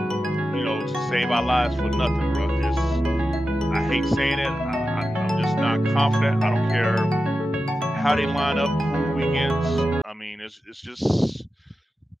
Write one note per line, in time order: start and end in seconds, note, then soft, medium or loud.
0.00 1.21 G#2 loud
0.00 1.19 F#4 medium
0.00 0.15 B4 medium
0.00 0.15 F#5 medium
0.10 0.29 G#3 medium
0.10 0.29 B4 medium
0.10 0.29 B5 loud
0.25 0.43 D#3 medium
0.25 0.43 G#4 medium
0.25 0.43 G#5 medium
0.38 0.57 C#4 medium
0.38 0.57 G#5 medium
0.53 0.71 C#4 medium
0.53 0.71 B4 loud
0.67 0.85 G#4 medium
0.67 0.85 C#5 medium
0.81 0.99 C#3 medium
0.81 0.99 B4 medium
0.81 0.99 G#5 medium
0.95 1.13 F#4 medium
0.95 1.13 G#5 loud
0.95 1.13 C#6 medium
1.09 1.27 F#3 medium
1.09 1.27 B4 medium
1.23 1.41 B3 medium
1.23 1.36 G#4 medium
1.23 1.41 F#5 medium
1.23 1.36 B5 medium
1.37 4.58 C#2 medium
1.37 4.55 E4 medium
1.37 1.55 G#4 medium
1.37 1.55 C#5 medium
1.37 1.55 B5 medium
1.51 1.69 E3 medium
1.51 1.69 C#4 loud
1.51 1.69 G#5 medium
1.65 1.83 E5 medium
1.79 1.97 G#3 loud
1.79 1.97 B4 medium
1.79 1.97 B4 loud
1.93 2.11 D#3 medium
1.93 2.11 G#4 medium
1.93 2.11 B5 loud
2.07 2.25 G#4 medium
2.07 2.25 G#5 medium
2.21 2.39 C#4 medium
2.21 2.39 B4 medium
2.35 2.53 G#4 medium
2.35 2.53 B5 medium
2.49 2.67 C#3 medium
2.49 2.67 B4 medium
2.49 2.67 C#5 medium
2.63 2.81 G#5 medium
2.63 2.81 G#5 loud
2.77 2.95 E3 medium
2.77 2.95 E4 medium
2.77 2.95 B4 medium
2.77 2.95 C#6 medium
2.91 3.09 B3 medium
2.91 3.09 E5 medium
3.05 3.23 G#4 medium
3.05 3.23 C#5 loud
3.05 3.23 B5 medium
3.19 3.37 E3 medium
3.19 3.37 C#4 loud
3.19 3.37 G#5 medium
3.33 3.51 E5 medium
3.47 3.65 G#3 loud
3.47 3.65 B4 loud
3.47 3.65 B4 medium
3.61 3.79 D#3 medium
3.61 3.79 G#4 medium
3.61 3.79 B5 loud
3.75 3.93 G#4 medium
3.75 3.93 G#5 medium
3.89 4.07 C#4 medium
3.89 4.07 C#4 loud
3.89 4.07 B4 medium
4.03 4.21 G#4 medium
4.03 4.21 B5 medium
4.17 4.35 C#3 medium
4.17 4.35 B4 medium
4.17 4.35 C#5 medium
4.31 4.49 G#5 medium
4.31 4.49 G#5 loud
4.45 4.63 E3 medium
4.45 4.63 E4 medium
4.45 4.64 B4 medium
4.45 4.63 C#6 medium
4.59 4.77 B3 medium
4.59 4.78 E5 medium
4.73 7.94 A2 medium
4.73 4.91 F#4 medium
4.73 7.92 F#4 medium
4.73 4.92 D#5 loud
4.73 4.91 A5 medium
4.87 5.05 E3 medium
4.87 5.06 C#4 loud
4.87 5.06 A5 medium
5.01 5.20 E5 medium
5.01 5.19 F#5 medium
5.15 5.34 F#3 loud
5.15 5.34 A4 medium
5.15 5.34 C#5 loud
5.29 5.48 D#3 medium
5.29 5.48 A4 medium
5.29 5.48 A5 loud
5.44 5.62 F#4 medium
5.44 5.62 F#5 medium
5.44 5.62 A5 medium
5.57 5.76 C#4 loud
5.57 5.76 C#4 medium
5.57 5.76 C#5 loud
5.72 5.90 A4 medium
5.86 6.04 C#3 medium
5.86 6.04 C#5 loud
6.00 6.18 F#5 medium
6.00 6.18 A5 loud
6.13 6.32 E3 medium
6.13 6.32 E4 medium
6.13 6.32 C#5 medium
6.13 6.32 C#6 loud
6.27 6.46 A3 medium
6.27 6.46 F#5 medium
6.41 6.60 F#4 medium
6.41 6.60 D#5 loud
6.41 6.60 A5 medium
6.56 6.74 E3 medium
6.56 6.74 C#4 loud
6.56 6.74 A5 medium
6.70 6.88 E5 medium
6.70 6.88 F#5 medium
6.84 7.02 F#3 loud
6.84 7.02 A4 loud
6.84 7.02 C#5 loud
6.97 7.16 D#3 medium
6.97 7.16 A4 medium
6.97 7.16 A5 loud
7.12 7.30 F#4 medium
7.12 7.30 F#5 medium
7.12 7.30 A5 medium
7.26 7.44 C#4 loud
7.26 7.44 C#4 medium
7.26 7.44 C#5 loud
7.40 7.58 A4 medium
7.54 7.72 C#3 medium
7.54 7.72 C#5 medium
7.68 7.86 F#5 medium
7.68 7.86 A5 loud
7.82 8.00 E3 medium
7.82 8.00 E4 loud
7.82 8.00 C#5 medium
7.82 8.00 C#6 loud
7.96 8.14 A3 medium
7.96 8.14 F#5 medium
8.10 10.02 E2 loud
8.10 10.02 G#4 medium
8.10 8.28 G#4 medium
8.10 8.28 C#5 loud
8.10 8.28 B5 medium
8.24 8.42 E3 medium
8.24 8.42 C#4 loud
8.24 8.42 G#5 medium
8.38 8.56 E5 medium
8.52 8.70 G#3 loud
8.52 8.70 B4 medium
8.52 8.70 B4 loud
8.66 8.84 D#3 medium
8.66 8.84 G#4 medium
8.66 8.84 B5 loud
8.80 8.98 G#4 medium
8.80 8.98 G#5 medium
8.94 9.12 C#4 loud
8.94 9.12 C#4 medium
8.94 9.12 B4 loud
9.08 9.26 G#4 medium
9.22 9.40 C#3 medium
9.22 9.40 B4 medium
9.22 9.40 C#5 medium
9.36 9.54 G#5 loud
9.50 9.68 E3 medium
9.50 9.68 E4 medium
9.50 9.68 B4 medium
9.50 9.68 C#6 medium
9.64 9.82 B3 medium
9.64 9.82 E5 medium
9.78 9.96 G#4 medium
9.78 9.96 C#5 medium
9.78 9.96 B5 medium
9.92 10.02 E3 medium
9.92 10.02 C#4 loud
9.92 10.02 G#5 medium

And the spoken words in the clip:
you know, to save our lives for nothing, bro. It's I hate saying it. I, I'm I'm just not confident. I don't care how they line up, who we against. I mean, it's it's just